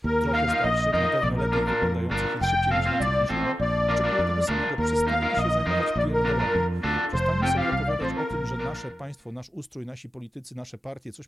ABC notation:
X:1
M:4/4
L:1/8
Q:1/4=203
K:Bb
V:1 name="Accordion"
B2 f2 e2 e2 | d B4 z3 | g2 f2 d2 z c | d6 z2 |
B2 f2 e2 e2 | d B4 z3 | c2 g f2 d c B- | B6 z2 |]
V:2 name="Clean electric guitar"
z2 [EFB] [EFB] z2 [EFB] z | z2 [DFB] [DFB] z2 [DFB] z | z2 [CFA] [CFc] z2 [CFA] z | z2 [DFB] [DFB] z2 [DFB] z |
z2 [EFB] [EFB] z2 [EFB] z | z2 [DFB] [DFB] z2 [DFA] z | z2 [CFA] [CFG] z2 [CFA] z | z2 [DFB] [DFB] z2 [DFB] z |]
V:3 name="Fingered electric bass" clef=bass
E,,4 B,,,2 F,, z | B,,,4 F,,2 G,,, z | F,,,4 C,,2 A,,, z | B,,,4 F,,2 D,, z |
E,,4 B,,,2 F,, z | B,,,4 F,,2 D,, z | F,,,4 C,,2 A,,, z | B,,,4 F,,2 D,, z |]